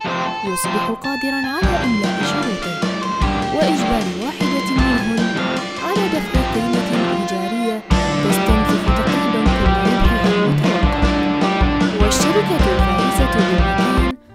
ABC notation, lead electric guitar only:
X:1
M:4/4
L:1/8
Q:1/4=153
K:Dm
V:1 name="Lead electric guitar"
c A c2 z a2 ^g | g c' g f d f d c | G4 z2 c'2 | a ^g =g f d c A ^G |
G F D F4 z | z8 | z8 | z8 |
z8 |]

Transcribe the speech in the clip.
يصبح قادرا على إملاء شروطه وإجبار واحدة منهن على دفع قيمة إيجارية تستنزف تقريبا كل ربحها المتوقع. والشركة الفائزة بالمكان